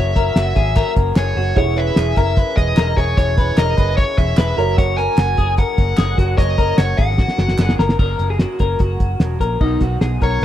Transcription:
Already playing: fingered electric bass F#1, clean electric guitar F#2 C#3 F#3 A#3 C#4 F#4 C#5, upright piano F#4 A#4 C#5, lead electric guitar E5
0.15 clean electric guitar F#3 A#3 C#4 F#4 A#4, kick, closed hi-hat
0.36 fingered electric bass F#1, clean electric guitar F#4, snare, clap, closed hi-hat
0.55 fingered electric bass G#1, clean electric guitar F#3 A#3 C#4 F#4 G#4, kick, closed hi-hat
0.76 clean electric guitar A#4, kick, clap, closed hi-hat
0.95 fingered electric bass F#1, clean electric guitar F#3 A#3 C#4 F#4, kick, closed hi-hat
1.16 fingered electric bass F#1, clean electric guitar F#3 A#3 C#4 F#4 G#4, lead electric guitar C#5, snare, clap, closed hi-hat
1.36 fingered electric bass F#1, clean electric guitar F#3 A#3 C#4 F#4, open hi-hat
1.56 fingered electric bass E1, clean electric guitar E3 C#4 E4 G#4 C#5, upright piano E4 G#4 C#5, lead electric guitar F#5, kick, closed hi-hat
1.75 clean electric guitar C#4 E4 G#4 B4, lead electric guitar E5, closed hi-hat
1.96 fingered electric bass E1, clean electric guitar G#4, snare, clap, closed hi-hat
2.15 fingered electric bass F#1, clean electric guitar C#4 E4 G#4 A#4, lead electric guitar E5, kick, closed hi-hat
2.37 clean electric guitar B4, kick, closed hi-hat
2.56 fingered electric bass E1, clean electric guitar C#4 E4 G#4, lead electric guitar D#5, kick, closed hi-hat
2.76 fingered electric bass E1, clean electric guitar E3 C#4 E4 G#4 A#4, snare, clap, closed hi-hat
2.96 fingered electric bass E1, clean electric guitar C#4 E4 G#4, lead electric guitar C#5, kick, closed hi-hat
3.17 fingered electric bass E1, clean electric guitar E3 C#4 E4 G#4 C#5, lead electric guitar C#5, kick, closed hi-hat
3.37 clean electric guitar C#4 E4 G#4 B4, kick, closed hi-hat
3.57 fingered electric bass E1, clean electric guitar A#4, lead electric guitar D#5, snare, clap, closed hi-hat
3.77 fingered electric bass F#1, clean electric guitar C#4 E4 G#4 B4, kick, closed hi-hat
3.97 lead electric guitar C#5, clean electric guitar C#5, kick, closed hi-hat
4.18 fingered electric bass E1, clean electric guitar C#4 E4 G#4, lead electric guitar E5, kick, closed hi-hat
4.37 fingered electric bass E1, clean electric guitar E3 C#4 E4 G#4 B4, lead electric guitar E5, snare, clap, closed hi-hat
4.57 fingered electric bass F#1, clean electric guitar A#3 C#4 A#4, upright piano F#4 A#4 C#5, closed hi-hat
4.61 clean electric guitar F#3
4.78 clean electric guitar F#2 C#3 F#3 A#3 C#4 A#4 C#5, lead electric guitar F#5, kick, closed hi-hat
4.97 clean electric guitar A#3 C#4 A#4, lead electric guitar G#5, closed hi-hat
5.02 clean electric guitar F#3
5.18 fingered electric bass F#1, clean electric guitar F#4, snare, clap, closed hi-hat
5.37 fingered electric bass F#1, clean electric guitar F#3 A#3 C#4 G#4 A#4, kick, closed hi-hat
5.57 clean electric guitar A#4, lead electric guitar F#5, kick, closed hi-hat
5.77 fingered electric bass F#1, clean electric guitar F#3 A#3 C#4 A#4, kick, closed hi-hat
5.97 fingered electric bass F#1, clean electric guitar F#3 A#3 C#4 G#4 A#4, snare, clap, closed hi-hat
6.18 fingered electric bass F#1, clean electric guitar F#3 A#3 C#4 F#4 A#4, kick, closed hi-hat
6.37 fingered electric bass F#1, clean electric guitar F#2 C#3 F#3 A#3 C#4 A#4 C#5, lead electric guitar D#5, kick, closed hi-hat
6.58 clean electric guitar F#3 A#3 C#4 A#4, kick, closed hi-hat
6.78 fingered electric bass F#1, clean electric guitar F#4, lead electric guitar C#5, snare, clap, closed hi-hat
6.97 fingered electric bass G#1, clean electric guitar F#3 A#3 C#4 G#4 A#4, lead electric guitar F#5, kick, closed hi-hat
7.18 clean electric guitar F#4, kick, snare
7.28 snare
7.38 fingered electric bass F#1, clean electric guitar F#3 A#3 C#4 A#4, snare
7.48 snare
7.58 fingered electric bass F#1, clean electric guitar F#3 A#3 C#4 G#4 A#4, snare, clap
7.69 snare
7.79 fingered electric bass F#1, clean electric guitar F#3 A#3 C#4 A#4, snare
7.89 snare
7.99 fingered electric bass F#1, clean electric guitar F#2 C#3 F#3 A#3 C#4 A#4, kick, crash
8.19 fingered electric bass F#1, clean electric guitar F#3 A#3 C#4 A#4, closed hi-hat
8.30 clean electric guitar G#4
8.39 clean electric guitar F#3 A#3 C#4 F#4 A#4, snare, closed hi-hat
8.59 fingered electric bass F#1, clean electric guitar F#3 A#3 C#4 A#4, kick, closed hi-hat
8.79 fingered electric bass F#1, clean electric guitar F#4, kick, closed hi-hat
9.00 fingered electric bass F#1, kick, closed hi-hat
9.20 fingered electric bass E1, clean electric guitar F#3 A#3 C#4 A#4, snare, closed hi-hat
9.40 fingered electric bass A#1, clean electric guitar F#3 A#3 C#4 A#4, kick, closed hi-hat
9.60 fingered electric bass B1, clean electric guitar B2 F#3 B3 D#4 F#4, kick, crash
9.80 fingered electric bass B1, clean electric guitar B3 D#4 F#4, kick, closed hi-hat
10.00 fingered electric bass B1, clean electric guitar F#3 B3 D#4 F#4 G#4, snare, closed hi-hat
10.20 fingered electric bass B1, clean electric guitar B3 D#4 F#4 A#4, lead electric guitar C#5, kick, closed hi-hat
10.42 fingered electric bass B1, closed hi-hat

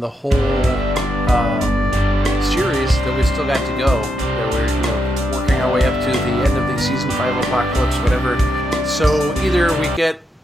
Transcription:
0.31 upright bass G1, steel-string acoustic guitar G2 D3 G3 B3 D4 G4, kick, closed hi-hat
0.64 oboe E5, kick, closed hi-hat
0.95 steel-string acoustic guitar G2 D3 G3 B3 D4 G4, oboe D5, cross-stick, closed hi-hat
1.27 oboe B4, kick, closed hi-hat
1.60 upright bass G1, steel-string acoustic guitar G3 B3, oboe D5, closed hi-hat
1.64 steel-string acoustic guitar D4 G4
1.93 upright bass G1, overdriven electric guitar G2 D3, steel-string acoustic guitar B3 D4 G4, closed hi-hat
1.98 steel-string acoustic guitar G3
2.23 oboe D5, cross-stick, closed hi-hat
2.27 steel-string acoustic guitar G2 D3 G3 B3 D4 G4
2.57 upright bass C2, overdriven electric guitar C3 G3 C4 G4, closed hi-hat
2.61 steel-string acoustic guitar C4 D4
2.74 closed hi-hat
2.88 steel-string acoustic guitar C3 G3, oboe C5, kick, closed hi-hat
2.93 steel-string acoustic guitar C4 D4 G4
3.23 kick, closed hi-hat
3.53 steel-string acoustic guitar C3 G3 C4 D4 G4, oboe C5, cross-stick, closed hi-hat
3.87 kick, closed hi-hat
4.03 closed hi-hat
4.18 upright bass C2, overdriven electric guitar C3, steel-string acoustic guitar G3 C4 D4, closed hi-hat
4.23 steel-string acoustic guitar G4
4.52 upright bass C2, overdriven electric guitar C3 G3, steel-string acoustic guitar C4 D4 G4, closed hi-hat
4.68 closed hi-hat
4.83 steel-string acoustic guitar C3 G3 C4 D4 G4, cross-stick, closed hi-hat
5.16 steel-string acoustic guitar C4 D4 G4, closed hi-hat
5.33 closed hi-hat
5.48 upright bass G1, steel-string acoustic guitar G2 D3 G3 B3 D4 G4, kick, closed hi-hat
5.79 oboe E5, kick, closed hi-hat
6.13 steel-string acoustic guitar G2 D3 G3 B3 D4 G4, cross-stick, closed hi-hat
6.44 oboe D5, kick, closed hi-hat
6.76 upright bass G1, steel-string acoustic guitar G3 B3 D4 G4, oboe B4, closed hi-hat
7.09 upright bass G1, overdriven electric guitar G2 D3, steel-string acoustic guitar G3 B3 D4 G4, closed hi-hat
7.25 oboe C5
7.39 steel-string acoustic guitar G2 D3 G3 B3 D4, oboe D5, cross-stick, closed hi-hat
7.43 steel-string acoustic guitar G4
7.73 upright bass C2, overdriven electric guitar C3 G3, steel-string acoustic guitar D4 G4, oboe E5, closed hi-hat
7.77 steel-string acoustic guitar C4
7.91 closed hi-hat
8.04 steel-string acoustic guitar C3 G3 C4 D4 G4, oboe D5, kick, closed hi-hat
8.39 kick, closed hi-hat
8.71 steel-string acoustic guitar C3 G3 C4 D4 G4, cross-stick, closed hi-hat
9.04 kick, closed hi-hat
9.21 closed hi-hat
9.35 upright bass C2, overdriven electric guitar C3, steel-string acoustic guitar G3 C4 D4, closed hi-hat
9.39 steel-string acoustic guitar G4
9.68 upright bass C2, overdriven electric guitar C3 G3, steel-string acoustic guitar C4 D4 G4, closed hi-hat
9.84 closed hi-hat

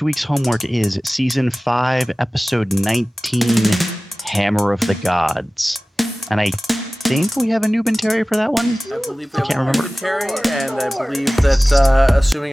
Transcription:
0.13 closed hi-hat
0.37 closed hi-hat
0.44 closed hi-hat
0.52 closed hi-hat
0.60 closed hi-hat
0.84 closed hi-hat
1.07 closed hi-hat
1.30 closed hi-hat
1.54 closed hi-hat
2.01 closed hi-hat
2.48 closed hi-hat
2.71 closed hi-hat
2.77 closed hi-hat
2.83 closed hi-hat
2.89 closed hi-hat
2.94 closed hi-hat
3.18 closed hi-hat
3.26 closed hi-hat
3.33 closed hi-hat
3.41 snare, closed hi-hat
3.48 snare, closed hi-hat
3.49 closed hi-hat
3.54 snare, closed hi-hat
3.57 closed hi-hat
3.59 closed hi-hat
3.65 snare, closed hi-hat
3.72 snare
3.80 snare
3.88 closed hi-hat
4.12 closed hi-hat
4.19 closed hi-hat
4.27 closed hi-hat
4.35 closed hi-hat
4.59 closed hi-hat
4.82 snare, closed hi-hat
5.05 closed hi-hat
5.29 closed hi-hat
5.76 closed hi-hat
5.99 snare, open hi-hat
6.23 closed hi-hat
6.46 closed hi-hat
6.52 closed hi-hat
6.58 closed hi-hat
6.64 closed hi-hat
6.69 snare, closed hi-hat
6.93 closed hi-hat
7.01 closed hi-hat
7.05 snare, closed hi-hat
7.16 closed hi-hat
7.23 closed hi-hat
7.24 closed hi-hat
7.29 closed hi-hat
7.32 closed hi-hat
7.34 closed hi-hat
7.40 closed hi-hat
7.63 closed hi-hat
7.87 closed hi-hat
7.94 closed hi-hat
8.02 closed hi-hat
8.10 closed hi-hat
8.34 closed hi-hat
8.57 snare, closed hi-hat
8.80 closed hi-hat
9.04 closed hi-hat
9.51 closed hi-hat
9.74 snare, open hi-hat
9.98 closed hi-hat
10.21 closed hi-hat
10.29 closed hi-hat
10.37 closed hi-hat
10.44 snare, closed hi-hat
10.52 closed hi-hat
10.60 closed hi-hat
10.68 closed hi-hat
10.80 closed hi-hat
10.91 closed hi-hat
11.15 closed hi-hat
11.27 snare
11.38 808-style bass F1, kick, closed hi-hat
11.62 closed hi-hat
11.69 closed hi-hat
11.77 closed hi-hat
11.85 closed hi-hat
12.09 808-style bass F1, kick, closed hi-hat

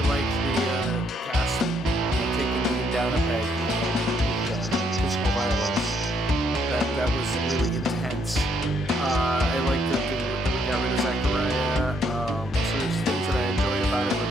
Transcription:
0.03 picked electric bass A1, overdriven electric guitar A2 E3 A3, kick, tambourine, crash
0.29 tambourine, crash
0.54 picked electric bass F#2, overdriven electric guitar F#3 C#4 F#4, snare, tambourine, crash
0.81 picked electric bass A1, overdriven electric guitar A2 E3, tambourine, crash
1.09 crash
1.33 picked electric bass B1, overdriven electric guitar B2 F#3 B3, kick, tambourine, crash
1.59 picked electric bass A1, overdriven electric guitar A2 E3, snare, tambourine, crash
1.85 picked electric bass A1, overdriven electric guitar A2 E3 A3, kick, tambourine, crash
2.11 picked electric bass B1, overdriven electric guitar B2 F#3 B3, kick, tambourine, crash
2.39 tambourine, crash
2.64 snare, tambourine, crash
2.91 tambourine, crash
3.14 picked electric bass E2, overdriven electric guitar E3 B3 E4, kick, crash
3.42 tambourine, crash
3.56 snare
3.68 picked electric bass A1, overdriven electric guitar A2 E3 A3, snare, tambourine
3.82 snare
3.95 snare, tambourine
4.07 snare
4.19 picked electric bass A1, overdriven electric guitar A2 E3 A3, kick, ride
4.46 picked electric bass A1, overdriven electric guitar A2 E3, ride
4.71 picked electric bass F#2, overdriven electric guitar F#3 C#4 F#4, snare, ride
4.98 kick, ride
5.24 picked electric bass G2, overdriven electric guitar G3 D4 G4, kick, ride
5.51 kick, ride
5.76 picked electric bass A1, overdriven electric guitar A2 E3 A3, snare, ride
6.03 ride
6.29 picked electric bass D2, overdriven electric guitar D3 A3 D4, kick, ride
6.54 picked electric bass C#2, overdriven electric guitar C#3 G#3 C#4, ride
6.80 snare, ride
7.07 picked electric bass A1, overdriven electric guitar A2 E3 A3, kick, ride
7.33 picked electric bass E2, overdriven electric guitar E3 B3 E4, ride
7.59 picked electric bass A1, overdriven electric guitar A2 E3, kick, ride
7.85 picked electric bass A1, overdriven electric guitar A2 E3, snare, ride
8.10 picked electric bass A1, overdriven electric guitar A2 E3, ride
8.36 picked electric bass G1, overdriven electric guitar G2 D3 G3, kick, ride
8.62 picked electric bass G1, overdriven electric guitar G2 D3, ride
8.89 picked electric bass E2, overdriven electric guitar E3 B3 E4, snare, ride
9.15 kick, ride
9.40 picked electric bass E2, overdriven electric guitar E3 B3 E4, kick, ride
9.67 kick, ride
9.93 picked electric bass G1, overdriven electric guitar G2 D3 G3, snare, ride
10.20 ride
10.45 picked electric bass B1, overdriven electric guitar B2 F#3 B3, kick, ride
10.72 picked electric bass B1, overdriven electric guitar B2 F#3 B3, ride
10.98 snare, ride
11.24 picked electric bass G1, overdriven electric guitar G2 D3 G3, kick, ride
11.50 picked electric bass D2, overdriven electric guitar D3 A3 D4, ride
11.76 picked electric bass G1, overdriven electric guitar G2 D3, kick, ride
12.02 picked electric bass G1, overdriven electric guitar G2 D3, snare, ride
12.28 picked electric bass G1, overdriven electric guitar G2 D3, ride
12.53 picked electric bass A1, overdriven electric guitar A2 E3 A3, kick, crash, tambourine
12.80 picked electric bass A1, overdriven electric guitar A2 E3, ride, tambourine
13.06 picked electric bass F#2, overdriven electric guitar F#3 C#4 F#4, snare, ride, tambourine
13.31 kick, ride, tambourine
13.57 picked electric bass G2, overdriven electric guitar G3 D4 G4, kick, ride
13.84 kick, ride, tambourine
14.09 picked electric bass A1, overdriven electric guitar A2 E3 A3, snare, ride, tambourine

